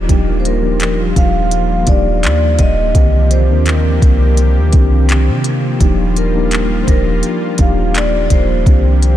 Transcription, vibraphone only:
0.40 0.46 C5 medium
0.46 0.80 A#4 medium
0.82 0.97 A#4 medium
1.17 1.90 F5 loud
1.88 2.62 D5 medium
2.60 3.27 D#5 loud
3.31 3.67 C5 medium
3.66 5.05 A#4 medium
6.17 6.78 A#4 medium
6.83 6.88 C5 medium
6.89 7.56 A#4 medium
7.61 7.93 F5 loud
7.97 8.24 D5 loud
8.26 8.31 D5 medium
8.32 9.16 C5 medium

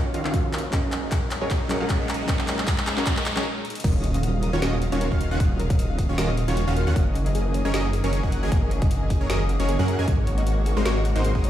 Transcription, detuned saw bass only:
0.00 0.12 D#1 medium
0.14 0.23 D#1 loud
0.25 0.71 D#1 medium
0.73 1.40 F#1 loud
1.42 1.49 F#1 loud
1.50 1.68 F#1 medium
1.70 1.78 F#1 loud
1.81 2.27 F#1 loud
2.28 2.95 F#1 loud
2.97 3.05 F#1 loud
3.06 3.34 F#1 loud
3.36 3.45 F#1 medium
3.84 4.51 D#1 loud
4.53 4.60 D#1 loud
4.62 4.90 D#1 medium
4.92 5.10 D#1 loud
5.12 5.29 D#1 loud
5.31 5.38 D#1 medium
5.40 6.07 D#1 loud
6.09 6.16 D#1 loud
6.18 6.46 D#1 medium
6.48 6.65 D#1 medium
6.67 6.85 D#1 medium
6.87 6.94 D#2 loud
6.96 7.63 F#1 loud
7.65 7.72 F#1 loud
7.74 8.02 F#1 medium
8.04 8.21 F#1 loud
8.23 8.41 F#1 loud
8.43 8.50 F#1 medium
8.52 9.19 F#1 loud
9.21 9.28 F#1 loud
9.30 9.58 F#1 loud
9.60 9.77 F#1 loud
9.79 9.97 F#2 loud
9.99 10.09 F#2 loud
10.08 10.75 G#1 loud
10.77 10.84 G#1 loud
10.86 11.14 G#1 loud
11.16 11.33 G#1 medium
11.35 11.49 G#1 loud

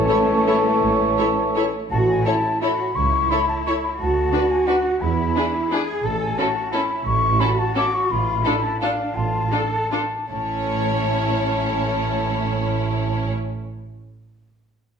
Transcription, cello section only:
0.00 1.74 A3 medium
1.91 2.23 F#4 medium
2.26 2.62 E4 soft
2.63 2.95 F#4 soft
2.96 3.97 E4 medium
4.00 5.00 F#4 medium
5.02 5.70 E4 soft
5.71 6.04 G#4 soft
6.04 6.37 A4 medium
6.38 6.73 F#4 soft
6.73 7.40 E4 soft
7.40 8.10 F#4 medium
8.10 8.45 F4 medium
8.45 8.81 E4 soft
8.81 9.15 D4 soft
9.16 9.51 F4 soft
9.52 9.91 A4 soft
9.91 9.99 F4 soft
10.30 13.28 A2 soft

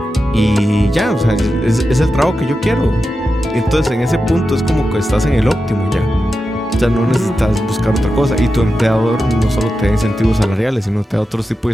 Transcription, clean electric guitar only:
0.00 1.39 E3 medium
0.00 0.56 B3 medium
0.00 0.15 C#4 medium
0.00 0.97 G#4 medium
0.16 1.48 C#4 medium
0.57 1.80 B3 medium
0.98 1.39 G#4 medium
1.39 4.27 A3 medium
1.39 2.61 B4 medium
1.80 3.03 C4 medium
2.21 3.44 E4 medium
2.62 4.36 B4 medium
3.04 3.84 C4 medium
3.45 4.71 E4 medium
3.86 4.36 C4 medium
4.27 4.68 F#3 medium
4.68 8.00 F#3 medium
4.68 5.92 A4 medium
5.09 6.32 C#4 medium
5.51 6.73 E4 medium
5.92 7.55 A4 medium
6.33 7.14 C#4 medium
6.74 8.06 E4 medium
7.15 8.37 C#4 medium
7.56 7.97 A4 medium
7.97 10.54 B2 medium
7.97 9.20 G#4 medium
8.37 9.60 A3 medium
8.79 10.01 D#4 medium
9.20 9.42 F#4 medium
9.42 10.54 G#4 medium
9.61 10.41 A3 medium
10.02 10.24 C#4 medium
10.24 10.54 D#4 soft
10.43 10.54 A3 medium

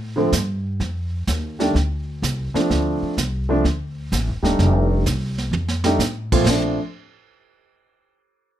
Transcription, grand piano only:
0.16 0.31 D3 medium
0.16 0.31 F3 medium
0.16 0.31 A3 medium
0.16 0.31 C4 medium
1.59 1.73 D#3 medium
1.59 1.73 G3 medium
1.59 1.73 A3 medium
1.59 1.73 D4 medium
2.54 3.14 F3 medium
2.54 3.14 A3 medium
2.54 3.14 C4 medium
2.54 3.14 D4 medium
3.49 3.62 F3 medium
3.49 3.62 A3 medium
3.49 3.63 C4 medium
3.49 3.63 D4 medium
4.42 5.02 G3 medium
4.42 5.02 A3 medium
4.42 5.03 D4 medium
4.42 5.03 D#4 medium
5.84 5.98 G3 medium
5.84 5.99 A3 medium
5.84 5.99 D4 medium
5.84 5.99 D#4 medium
6.32 6.46 A#2 medium
6.32 6.46 F3 medium
6.32 6.46 A3 medium
6.32 6.46 C4 medium
6.32 6.46 F4 medium
6.48 6.77 F3 medium
6.48 6.77 A3 soft
6.48 6.77 C4 soft
6.48 6.77 D4 medium

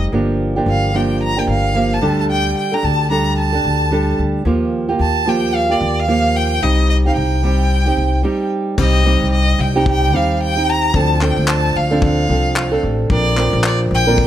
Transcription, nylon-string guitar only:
0.00 0.12 G3 soft
0.00 0.13 C4 soft
0.00 0.13 D#4 medium
0.00 0.14 G4 medium
0.12 0.56 F3 soft
0.12 0.56 A#3 medium
0.12 0.56 D4 medium
0.12 0.55 G4 medium
0.56 0.92 F3 soft
0.56 0.93 A#3 soft
0.56 0.94 D4 soft
0.56 0.94 G4 soft
0.93 1.37 F3 soft
0.93 1.36 A#3 soft
0.93 1.36 D4 soft
0.93 1.35 G4 soft
1.36 1.73 F3 soft
1.36 1.74 A#3 soft
1.36 1.74 D4 soft
1.36 1.74 G4 soft
1.74 2.01 F3 soft
1.74 2.02 A#3 medium
1.74 2.01 D4 soft
1.74 2.01 G4 medium
2.02 2.72 D3 medium
2.02 2.75 G3 medium
2.02 2.72 D4 medium
2.02 2.72 G4 medium
2.02 2.71 A4 medium
2.72 3.09 D4 soft
2.72 3.10 G4 soft
2.72 3.10 A4 soft
3.10 3.53 G3 soft
3.10 3.54 D4 soft
3.10 3.52 G4 medium
3.10 3.51 A4 medium
3.53 3.91 D4 soft
3.53 3.91 G4 soft
3.53 3.91 A4 soft
3.91 4.45 G3 medium
3.91 4.45 D4 medium
3.91 4.46 G4 medium
3.91 4.46 A4 medium
4.45 4.88 F3 soft
4.45 4.89 A#3 medium
4.45 4.88 F4 medium
4.45 4.87 G4 medium
4.89 5.25 A#3 soft
4.89 5.26 F4 soft
4.89 5.26 G4 soft
5.26 5.69 F3 soft
5.26 5.70 A#3 soft
5.26 5.69 F4 soft
5.26 5.68 G4 medium
5.70 6.07 A#3 soft
5.70 6.07 F4 soft
5.70 6.07 G4 soft
6.07 6.62 F3 medium
6.07 6.62 A#3 medium
6.07 6.62 F4 medium
6.07 6.64 G4 medium
6.62 7.05 G3 soft
6.62 7.05 C4 soft
6.62 7.05 D#4 soft
6.62 7.04 G4 medium
7.05 7.43 C4 soft
7.05 7.43 D#4 soft
7.05 7.43 G4 soft
7.43 7.86 G3 soft
7.43 7.87 C4 medium
7.43 7.86 D#4 medium
7.43 7.85 G4 medium
7.86 8.23 C4 soft
7.86 8.23 D#4 soft
7.86 8.24 G4 medium
8.23 8.77 G3 medium
8.23 8.78 C4 medium
8.23 8.79 D#4 medium
8.23 8.79 G4 medium
8.78 9.04 G3 medium
8.78 9.05 C4 medium
8.78 9.05 D#4 medium
8.78 9.06 G4 medium
9.05 9.75 G3 medium
9.05 9.76 C4 medium
9.05 9.75 D#4 medium
9.05 9.74 G4 medium
9.76 10.14 C3 medium
9.76 10.11 G3 medium
9.76 10.12 C4 medium
9.76 10.13 D#4 medium
9.76 10.13 G4 medium
10.12 10.56 G3 soft
10.12 10.56 C4 medium
10.12 10.56 D#4 medium
10.12 10.55 G4 medium
10.56 10.93 C4 soft
10.56 10.94 D#4 soft
10.56 10.94 G4 medium
10.94 11.20 F3 medium
10.94 11.20 C4 medium
10.94 11.21 D4 soft
10.94 11.21 A4 medium
11.21 11.92 F3 medium
11.21 11.91 C4 medium
11.21 11.91 D4 medium
11.21 11.90 A4 medium
11.91 12.30 D3 soft
11.91 12.27 F3 medium
11.91 12.28 C4 medium
11.91 12.29 D4 medium
11.91 12.29 A4 medium
12.28 12.72 F3 medium
12.28 12.72 C4 medium
12.28 12.72 D4 soft
12.28 12.70 A4 medium
12.72 13.09 C4 soft
12.72 13.10 D4 medium
12.72 13.10 A4 medium
13.10 13.35 F3 soft
13.10 13.36 C4 medium
13.10 13.37 D4 medium
13.10 13.37 A#4 medium
13.36 14.07 F3 medium
13.36 14.07 C4 medium
13.36 14.06 D4 medium
13.36 14.07 A#4 medium
14.07 14.26 A#2 medium
14.07 14.26 D3 medium
14.07 14.26 F3 medium
14.07 14.26 C4 medium
14.07 14.26 D4 medium
14.07 14.26 A#4 medium

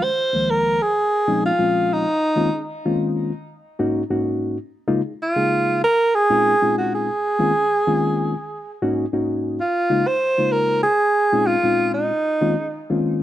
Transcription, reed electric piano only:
0.02 0.09 G#3 soft
0.02 0.09 C#4 soft
0.33 0.79 C#2 medium
0.33 0.79 D#3 medium
0.33 0.79 F3 medium
0.33 0.80 G#3 medium
0.33 0.80 A#3 medium
1.28 1.50 A#2 medium
1.28 1.50 F3 medium
1.28 1.51 G#3 medium
1.28 1.51 C4 medium
1.28 1.51 C#4 medium
1.28 1.51 D#4 medium
1.59 2.05 A#2 medium
1.59 2.05 F3 medium
1.59 2.05 G#3 medium
1.59 2.05 C4 medium
1.59 2.05 C#4 medium
1.59 2.05 F4 medium
2.36 2.49 D#3 medium
2.36 2.49 G#3 medium
2.36 2.49 A#3 medium
2.36 2.49 C4 medium
2.36 2.49 C#4 medium
2.36 2.49 F4 loud
2.85 3.31 D#3 medium
2.85 3.32 G#3 medium
2.85 3.32 A#3 medium
2.85 3.32 C4 medium
2.85 3.31 C#4 medium
2.85 3.32 F4 loud
3.79 4.02 G#2 loud
3.79 4.02 A#3 medium
3.79 4.02 C#4 medium
3.79 4.02 D#4 loud
3.79 4.02 F#4 loud
4.10 4.57 G#2 medium
4.10 4.57 A#3 medium
4.10 4.57 C#4 medium
4.10 4.57 D#4 medium
4.10 4.57 F#4 loud
4.87 5.01 C#3 loud
4.87 5.00 G#3 loud
4.87 5.01 A#3 loud
4.87 5.01 D#4 loud
4.87 5.01 F4 loud
5.36 5.82 C#3 medium
5.36 5.82 G#3 medium
5.36 5.82 A#3 medium
5.36 5.82 D#4 medium
5.36 5.83 G#4 medium
6.30 6.53 A#2 medium
6.30 6.53 G#3 medium
6.30 6.53 C4 medium
6.30 6.53 C#4 medium
6.30 6.53 D#4 medium
6.30 6.53 F4 loud
6.62 7.08 A#2 medium
6.62 7.08 G#3 medium
6.62 7.08 C4 medium
6.62 7.08 C#4 medium
6.62 7.08 D#4 medium
6.62 7.08 F4 medium
7.39 7.52 D#3 medium
7.39 7.52 G#3 medium
7.39 7.52 A#3 medium
7.39 7.52 C4 medium
7.39 7.52 C#4 medium
7.39 7.52 F4 medium
7.87 8.34 D#3 medium
7.87 8.34 G#3 medium
7.87 8.34 A#3 medium
7.87 8.34 C4 medium
7.87 8.34 C#4 medium
7.87 8.34 F4 loud
8.82 9.05 G#2 loud
8.82 9.05 A#3 medium
8.82 9.05 C#4 medium
8.82 9.05 D#4 medium
8.82 9.05 F#4 loud
9.13 9.59 G#2 medium
9.13 9.59 A#3 medium
9.13 9.59 C#4 medium
9.13 9.59 D#4 medium
9.13 9.59 F#4 medium
9.90 10.03 C#3 medium
9.90 10.03 G#3 medium
9.90 10.03 A#3 medium
9.90 10.03 D#4 medium
9.90 10.03 F4 medium
10.38 10.85 C#3 medium
10.38 10.85 G#3 medium
10.38 10.85 A#3 medium
10.38 10.84 D#4 medium
10.38 10.85 F4 medium
11.33 11.56 A#2 medium
11.33 11.56 G#3 medium
11.33 11.56 C4 medium
11.33 11.56 C#4 medium
11.33 11.56 D#4 medium
11.33 11.56 F4 medium
11.63 12.10 A#2 medium
11.63 12.10 G#3 medium
11.63 12.10 C4 medium
11.63 12.10 C#4 medium
11.63 12.10 D#4 medium
11.63 12.10 F4 medium
12.41 12.54 D#3 loud
12.41 12.54 G#3 medium
12.41 12.54 A#3 medium
12.41 12.54 C4 medium
12.41 12.54 C#4 medium
12.41 12.54 F4 loud
12.90 13.22 D#3 medium
12.90 13.22 G#3 medium
12.90 13.22 A#3 medium
12.90 13.22 C4 medium
12.90 13.22 C#4 medium
12.90 13.22 F4 medium

